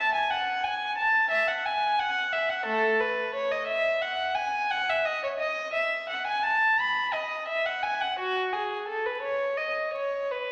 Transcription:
0, 0, Header, 1, 2, 480
1, 0, Start_track
1, 0, Key_signature, 4, "major"
1, 0, Tempo, 677966
1, 1885, Time_signature, 4, 2, 24, 8
1, 3819, Tempo, 697674
1, 6699, Tempo, 724638
1, 7317, End_track
2, 0, Start_track
2, 0, Title_t, "Violin"
2, 0, Program_c, 0, 40
2, 0, Note_on_c, 0, 81, 81
2, 96, Note_off_c, 0, 81, 0
2, 101, Note_on_c, 0, 80, 61
2, 215, Note_off_c, 0, 80, 0
2, 218, Note_on_c, 0, 78, 71
2, 450, Note_on_c, 0, 80, 70
2, 451, Note_off_c, 0, 78, 0
2, 684, Note_off_c, 0, 80, 0
2, 691, Note_on_c, 0, 81, 74
2, 921, Note_off_c, 0, 81, 0
2, 925, Note_on_c, 0, 76, 82
2, 1041, Note_off_c, 0, 76, 0
2, 1047, Note_on_c, 0, 78, 64
2, 1165, Note_off_c, 0, 78, 0
2, 1170, Note_on_c, 0, 80, 65
2, 1406, Note_off_c, 0, 80, 0
2, 1412, Note_on_c, 0, 78, 76
2, 1647, Note_off_c, 0, 78, 0
2, 1647, Note_on_c, 0, 76, 70
2, 1766, Note_off_c, 0, 76, 0
2, 1767, Note_on_c, 0, 78, 67
2, 1881, Note_on_c, 0, 57, 59
2, 1881, Note_on_c, 0, 69, 74
2, 1887, Note_off_c, 0, 78, 0
2, 2110, Note_off_c, 0, 57, 0
2, 2122, Note_off_c, 0, 69, 0
2, 2124, Note_on_c, 0, 71, 67
2, 2370, Note_off_c, 0, 71, 0
2, 2370, Note_on_c, 0, 73, 73
2, 2488, Note_on_c, 0, 75, 66
2, 2489, Note_off_c, 0, 73, 0
2, 2597, Note_on_c, 0, 76, 78
2, 2611, Note_off_c, 0, 75, 0
2, 2842, Note_off_c, 0, 76, 0
2, 2846, Note_on_c, 0, 78, 72
2, 3079, Note_on_c, 0, 80, 71
2, 3093, Note_off_c, 0, 78, 0
2, 3330, Note_off_c, 0, 80, 0
2, 3332, Note_on_c, 0, 78, 80
2, 3456, Note_off_c, 0, 78, 0
2, 3467, Note_on_c, 0, 76, 71
2, 3577, Note_on_c, 0, 75, 68
2, 3582, Note_off_c, 0, 76, 0
2, 3697, Note_off_c, 0, 75, 0
2, 3707, Note_on_c, 0, 73, 64
2, 3753, Note_off_c, 0, 73, 0
2, 3817, Note_on_c, 0, 75, 76
2, 4048, Note_off_c, 0, 75, 0
2, 4051, Note_on_c, 0, 76, 69
2, 4289, Note_off_c, 0, 76, 0
2, 4299, Note_on_c, 0, 78, 66
2, 4417, Note_off_c, 0, 78, 0
2, 4420, Note_on_c, 0, 80, 65
2, 4534, Note_on_c, 0, 81, 74
2, 4539, Note_off_c, 0, 80, 0
2, 4781, Note_off_c, 0, 81, 0
2, 4785, Note_on_c, 0, 83, 77
2, 5015, Note_on_c, 0, 75, 64
2, 5024, Note_off_c, 0, 83, 0
2, 5254, Note_on_c, 0, 76, 73
2, 5258, Note_off_c, 0, 75, 0
2, 5375, Note_off_c, 0, 76, 0
2, 5377, Note_on_c, 0, 78, 61
2, 5494, Note_on_c, 0, 80, 64
2, 5498, Note_off_c, 0, 78, 0
2, 5617, Note_off_c, 0, 80, 0
2, 5619, Note_on_c, 0, 78, 61
2, 5739, Note_off_c, 0, 78, 0
2, 5741, Note_on_c, 0, 66, 69
2, 5974, Note_off_c, 0, 66, 0
2, 5977, Note_on_c, 0, 68, 56
2, 6215, Note_on_c, 0, 69, 58
2, 6217, Note_off_c, 0, 68, 0
2, 6334, Note_off_c, 0, 69, 0
2, 6338, Note_on_c, 0, 71, 52
2, 6450, Note_on_c, 0, 73, 64
2, 6457, Note_off_c, 0, 71, 0
2, 6690, Note_off_c, 0, 73, 0
2, 6694, Note_on_c, 0, 75, 59
2, 6933, Note_off_c, 0, 75, 0
2, 6933, Note_on_c, 0, 73, 53
2, 7170, Note_off_c, 0, 73, 0
2, 7183, Note_on_c, 0, 71, 59
2, 7317, Note_off_c, 0, 71, 0
2, 7317, End_track
0, 0, End_of_file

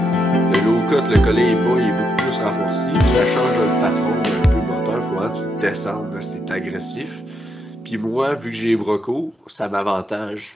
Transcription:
0, 0, Header, 1, 6, 480
1, 0, Start_track
1, 0, Key_signature, 3, "major"
1, 0, Tempo, 821918
1, 1755, Time_signature, 4, 2, 24, 8
1, 6047, End_track
2, 0, Start_track
2, 0, Title_t, "Analog synth pad"
2, 0, Program_c, 0, 89
2, 0, Note_on_c, 0, 53, 66
2, 0, Note_on_c, 0, 60, 74
2, 0, Note_on_c, 0, 69, 72
2, 0, Note_on_c, 0, 76, 67
2, 0, Note_on_c, 0, 79, 87
2, 1736, Note_off_c, 0, 53, 0
2, 1736, Note_off_c, 0, 60, 0
2, 1736, Note_off_c, 0, 69, 0
2, 1736, Note_off_c, 0, 76, 0
2, 1736, Note_off_c, 0, 79, 0
2, 1756, Note_on_c, 0, 59, 76
2, 1756, Note_on_c, 0, 64, 67
2, 1756, Note_on_c, 0, 69, 71
2, 1756, Note_on_c, 0, 78, 79
2, 1757, Note_on_c, 0, 73, 69
2, 4119, Note_off_c, 0, 59, 0
2, 4119, Note_off_c, 0, 64, 0
2, 4119, Note_off_c, 0, 69, 0
2, 4119, Note_off_c, 0, 78, 0
2, 4120, Note_off_c, 0, 73, 0
2, 6047, End_track
3, 0, Start_track
3, 0, Title_t, "Nylon-string guitar"
3, 0, Program_c, 1, 24
3, 0, Note_on_c, 1, 53, 81
3, 74, Note_on_c, 1, 57, 58
3, 315, Note_on_c, 1, 64, 56
3, 792, Note_off_c, 1, 57, 0
3, 794, Note_on_c, 1, 57, 66
3, 1275, Note_on_c, 1, 67, 64
3, 1718, Note_off_c, 1, 57, 0
3, 1720, Note_on_c, 1, 57, 76
3, 1755, Note_off_c, 1, 53, 0
3, 1763, Note_off_c, 1, 64, 0
3, 1766, Note_on_c, 1, 61, 74
3, 1800, Note_off_c, 1, 67, 0
3, 1803, Note_on_c, 1, 66, 88
3, 1836, Note_on_c, 1, 71, 80
3, 4534, Note_off_c, 1, 57, 0
3, 4556, Note_off_c, 1, 61, 0
3, 4575, Note_off_c, 1, 66, 0
3, 4592, Note_off_c, 1, 71, 0
3, 6047, End_track
4, 0, Start_track
4, 0, Title_t, "Synth keys"
4, 0, Program_c, 2, 88
4, 0, Control_c, 2, 64, 127
4, 0, Note_on_c, 2, 53, 84
4, 0, Note_on_c, 2, 57, 77
4, 0, Note_on_c, 2, 60, 75
4, 0, Note_on_c, 2, 64, 74
4, 0, Note_on_c, 2, 67, 95
4, 135, Note_off_c, 2, 53, 0
4, 137, Note_off_c, 2, 57, 0
4, 139, Note_off_c, 2, 60, 0
4, 141, Note_off_c, 2, 64, 0
4, 143, Note_off_c, 2, 67, 0
4, 190, Note_on_c, 2, 53, 81
4, 193, Note_on_c, 2, 57, 77
4, 198, Note_on_c, 2, 60, 78
4, 201, Note_on_c, 2, 64, 74
4, 205, Note_on_c, 2, 67, 87
4, 597, Note_off_c, 2, 53, 0
4, 599, Note_off_c, 2, 57, 0
4, 601, Note_off_c, 2, 60, 0
4, 603, Note_off_c, 2, 64, 0
4, 604, Note_off_c, 2, 67, 0
4, 669, Note_on_c, 2, 53, 90
4, 674, Note_on_c, 2, 57, 80
4, 677, Note_on_c, 2, 60, 80
4, 680, Note_on_c, 2, 64, 83
4, 684, Note_on_c, 2, 67, 99
4, 1039, Note_on_c, 2, 81, 63
4, 1148, Note_off_c, 2, 81, 0
4, 1159, Note_on_c, 2, 79, 65
4, 1268, Note_off_c, 2, 79, 0
4, 1278, Note_on_c, 2, 77, 66
4, 1388, Note_off_c, 2, 77, 0
4, 1399, Note_on_c, 2, 76, 62
4, 1481, Note_off_c, 2, 53, 0
4, 1484, Note_off_c, 2, 57, 0
4, 1485, Note_off_c, 2, 60, 0
4, 1487, Note_off_c, 2, 64, 0
4, 1489, Note_off_c, 2, 67, 0
4, 1509, Note_off_c, 2, 76, 0
4, 1520, Note_on_c, 2, 76, 67
4, 1729, Note_on_c, 2, 52, 73
4, 1741, Note_off_c, 2, 76, 0
4, 1744, Note_on_c, 2, 57, 68
4, 1758, Note_on_c, 2, 59, 67
4, 1763, Control_c, 2, 64, 0
4, 1773, Note_on_c, 2, 61, 69
4, 1788, Note_on_c, 2, 66, 81
4, 1865, Control_c, 2, 64, 127
4, 4515, Note_off_c, 2, 52, 0
4, 4522, Note_off_c, 2, 57, 0
4, 4529, Note_off_c, 2, 59, 0
4, 4536, Note_off_c, 2, 61, 0
4, 4544, Note_off_c, 2, 66, 0
4, 5142, Control_c, 2, 64, 0
4, 6047, End_track
5, 0, Start_track
5, 0, Title_t, "Downlifter"
5, 0, Program_c, 3, 103
5, 0, Note_on_c, 3, 60, 84
5, 1755, Note_off_c, 3, 60, 0
5, 6047, End_track
6, 0, Start_track
6, 0, Title_t, "Drums"
6, 318, Note_on_c, 9, 37, 116
6, 376, Note_off_c, 9, 37, 0
6, 675, Note_on_c, 9, 36, 85
6, 733, Note_off_c, 9, 36, 0
6, 1277, Note_on_c, 9, 37, 104
6, 1335, Note_off_c, 9, 37, 0
6, 1755, Note_on_c, 9, 36, 90
6, 1756, Note_on_c, 9, 49, 78
6, 1814, Note_off_c, 9, 36, 0
6, 1814, Note_off_c, 9, 49, 0
6, 2480, Note_on_c, 9, 38, 56
6, 2539, Note_off_c, 9, 38, 0
6, 2595, Note_on_c, 9, 36, 72
6, 2654, Note_off_c, 9, 36, 0
6, 6047, End_track
0, 0, End_of_file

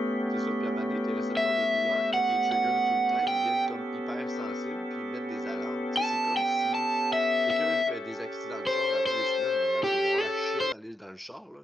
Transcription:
0, 0, Header, 1, 3, 480
1, 0, Start_track
1, 0, Tempo, 770218
1, 2020, Time_signature, 12, 3, 24, 8
1, 6683, End_track
2, 0, Start_track
2, 0, Title_t, "Overdriven electric guitar"
2, 0, Program_c, 0, 29
2, 854, Note_on_c, 0, 76, 67
2, 1303, Note_off_c, 0, 76, 0
2, 1331, Note_on_c, 0, 78, 69
2, 1548, Note_off_c, 0, 78, 0
2, 1570, Note_on_c, 0, 78, 61
2, 2021, Note_off_c, 0, 78, 0
2, 2042, Note_on_c, 0, 79, 89
2, 2264, Note_off_c, 0, 79, 0
2, 3722, Note_on_c, 0, 81, 92
2, 3945, Note_off_c, 0, 81, 0
2, 3968, Note_on_c, 0, 79, 65
2, 4188, Note_off_c, 0, 79, 0
2, 4204, Note_on_c, 0, 81, 62
2, 4425, Note_off_c, 0, 81, 0
2, 4443, Note_on_c, 0, 76, 78
2, 4665, Note_off_c, 0, 76, 0
2, 4676, Note_on_c, 0, 76, 81
2, 4902, Note_off_c, 0, 76, 0
2, 5401, Note_on_c, 0, 72, 62
2, 5625, Note_off_c, 0, 72, 0
2, 5648, Note_on_c, 0, 72, 81
2, 6101, Note_off_c, 0, 72, 0
2, 6130, Note_on_c, 0, 67, 75
2, 6361, Note_off_c, 0, 67, 0
2, 6361, Note_on_c, 0, 69, 76
2, 6585, Note_off_c, 0, 69, 0
2, 6608, Note_on_c, 0, 72, 65
2, 6683, Note_off_c, 0, 72, 0
2, 6683, End_track
3, 0, Start_track
3, 0, Title_t, "Tonewheel organ"
3, 0, Program_c, 1, 16
3, 0, Note_on_c, 1, 57, 59
3, 0, Note_on_c, 1, 59, 59
3, 0, Note_on_c, 1, 61, 57
3, 0, Note_on_c, 1, 67, 56
3, 1989, Note_off_c, 1, 59, 0
3, 1989, Note_off_c, 1, 67, 0
3, 1990, Note_off_c, 1, 57, 0
3, 1992, Note_off_c, 1, 61, 0
3, 2009, Note_on_c, 1, 59, 59
3, 2010, Note_on_c, 1, 61, 57
3, 2013, Note_on_c, 1, 69, 57
3, 2019, Note_on_c, 1, 67, 63
3, 4871, Note_off_c, 1, 59, 0
3, 4871, Note_off_c, 1, 61, 0
3, 4873, Note_off_c, 1, 69, 0
3, 4876, Note_off_c, 1, 67, 0
3, 4903, Note_on_c, 1, 61, 63
3, 4906, Note_on_c, 1, 69, 51
3, 4909, Note_on_c, 1, 67, 63
3, 6683, Note_off_c, 1, 61, 0
3, 6683, Note_off_c, 1, 67, 0
3, 6683, Note_off_c, 1, 69, 0
3, 6683, End_track
0, 0, End_of_file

